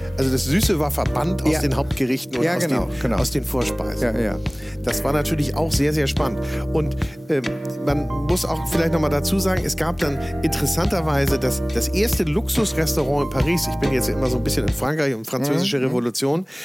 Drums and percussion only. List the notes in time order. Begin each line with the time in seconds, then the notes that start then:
0.22 closed hi-hat
0.63 kick, closed hi-hat
1.06 kick, closed hi-hat
1.91 kick, closed hi-hat
2.33 finger snap, closed hi-hat
3.18 kick, closed hi-hat
3.61 closed hi-hat
4.46 kick, closed hi-hat
4.89 finger snap, closed hi-hat
5.74 kick, closed hi-hat
6.17 kick, closed hi-hat
7.02 kick, closed hi-hat
7.44 finger snap, closed hi-hat
8.29 kick, closed hi-hat
8.72 closed hi-hat
9.57 kick, closed hi-hat
9.99 finger snap, closed hi-hat
10.85 kick, closed hi-hat
11.28 kick, closed hi-hat
11.70 closed hi-hat
12.13 kick, closed hi-hat
12.55 snare, closed hi-hat
12.99 closed hi-hat
13.40 kick, closed hi-hat
13.84 closed hi-hat
14.25 closed hi-hat
14.68 kick, closed hi-hat